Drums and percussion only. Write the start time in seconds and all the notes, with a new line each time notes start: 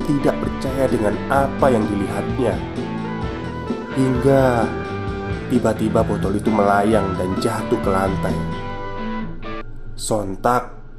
0.44 kick, open hi-hat, tambourine
0.66 kick, tambourine
0.88 snare, open hi-hat, tambourine
1.12 tambourine
1.35 kick, open hi-hat, tambourine
1.59 kick, tambourine
1.81 snare, open hi-hat, tambourine
2.05 tambourine
2.20 snare
2.29 kick, open hi-hat, tambourine
2.52 kick, tambourine
2.76 snare, open hi-hat, tambourine
2.98 tambourine
3.21 kick, open hi-hat, tambourine
3.44 tambourine
3.68 snare, open hi-hat, tambourine
4.05 snare
4.15 kick, open hi-hat, tambourine
4.38 kick, tambourine
4.62 snare, open hi-hat, tambourine
4.85 tambourine
5.07 kick, open hi-hat, tambourine
5.30 kick, tambourine
5.54 snare, open hi-hat, tambourine
5.89 snare
5.99 kick, open hi-hat, tambourine
6.22 kick, tambourine
6.45 snare, open hi-hat, tambourine
6.68 tambourine
6.91 kick, open hi-hat, tambourine
7.14 tambourine
7.36 snare, open hi-hat, tambourine
7.83 kick, open hi-hat, tambourine
8.06 kick, tambourine
8.29 snare, open hi-hat, tambourine
8.51 tambourine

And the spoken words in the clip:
tidak percaya dengan apa yang dilihatnya. Hingga tiba-tiba botol itu melayang dan jatuh ke lantai. Sontak,